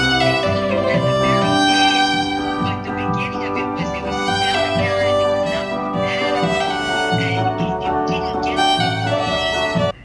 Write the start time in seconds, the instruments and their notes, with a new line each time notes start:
Already playing: upright bass C2, clarinet C4, violin F#5
0.01 hammered dulcimer G3 C4 E4 G4
0.20 hammered dulcimer G3 C4 E4 G4, clarinet C4, violin E5
0.43 upright bass G2, clarinet G3, violin D5
0.70 hammered dulcimer G3 C4 E4 G4, clarinet A3, violin C5
0.78 clarinet B3, violin D5
0.82 clarinet A3, violin C5
0.93 upright bass C2, clarinet G3, violin D5
1.19 hammered dulcimer G3 C4 E4 G4
1.41 upright bass G1, clarinet D4, violin G5
1.68 hammered dulcimer G3 B3 D4 G4
1.89 hammered dulcimer G3 B3 D4 G4
2.13 upright bass D2
2.37 hammered dulcimer G3 B3 D4 G4
2.60 upright bass G1
2.87 hammered dulcimer G3 B3 D4 G4
3.08 upright bass G1
3.33 hammered dulcimer G3 B3 D4 G4
3.55 hammered dulcimer G3 B3 D4 G4
3.79 upright bass D2, violin D5
4.03 hammered dulcimer G3 B3 D4 G4
4.07 violin F#5
4.28 upright bass G1, violin G5
4.53 hammered dulcimer G3 B3 D4 G4, violin E5
4.75 upright bass G1
4.79 violin D5
5.00 hammered dulcimer G3 B3 D4 G4
5.23 hammered dulcimer G3 B3 D4 G4
5.45 upright bass D2, violin E5
5.70 hammered dulcimer G3 B3 D4 G4
5.94 upright bass G1, violin D5
6.20 hammered dulcimer G3 B3 D4 G4
6.36 violin F#5
6.42 upright bass D2, violin E5
6.60 violin G5
6.67 hammered dulcimer F#3 A3 D4 F#4, violin F#5
6.89 hammered dulcimer F#3 A3 D4 F#4
7.12 upright bass A1
7.37 hammered dulcimer F#3 A3 D4 F#4
7.60 upright bass D2
7.84 hammered dulcimer F#3 A3 D4 F#4
8.08 upright bass D2
8.33 hammered dulcimer F#3 A3 D4 F#4
8.56 hammered dulcimer F#3 A3 D4 F#4, violin G5
8.77 upright bass A1, violin F#5
9.04 hammered dulcimer F#3 A3 D4 F#4, violin E5
9.10 violin D5
9.20 violin E5
9.26 upright bass D2
9.52 hammered dulcimer F#3 A3 D4 F#4
9.75 upright bass G1, violin D5